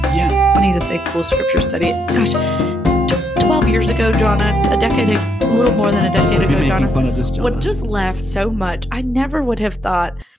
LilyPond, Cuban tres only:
\new Staff \with { instrumentName = "Cuban tres" } { \time 4/4 \key f \minor \tempo 4 = 117 c'8 g'4 e'4 c''4 f'8~ | f'8 ees'4 f'8 c''8 f'4 e'8 | c'8 g'4 e'4 c''4 f'8 | <f' c'' ees''>1~ |
<f' c'' ees''>1 | }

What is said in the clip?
It's, Yeah. it's funny to say cool scripture study. Gosh, t- 12 12 years ago, Jonna, a decade, a little more than a decade Would ago, making Jonna, fun of this, John. would just laugh so much. I never would have thought